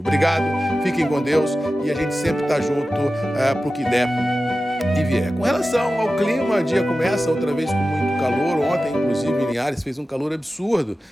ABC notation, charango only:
X:1
M:6/8
L:1/16
Q:3/8=63
K:G
V:1 name="Charango"
[GBdgb]2 [Bdgb] [Bdb] [GBdgb]2 [Bdgb] [Bdb] [GBdgb]2 [Bdgb] [Bdb] | [Adf]2 [Adf] [df] [Adf]2 [Adf] [df] [Adf]2 [Adf] [df] | [B^df]2 [Bdf] [df] [Bdf]2 [Bdf] [df] [Bf]2 [Bdf] [df] | [EGegb]2 [Eegb] [Eeb] [EGegb]2 [Eegb] [Eeb] [EGegb]2 [Eegb] [Eeb] |
[GBdgb]2 [Bdgb] [Bdb] [GBdgb]2 [Bdgb] [Bdb] [GBdgb]2 [Bdgb] [Bdb] |]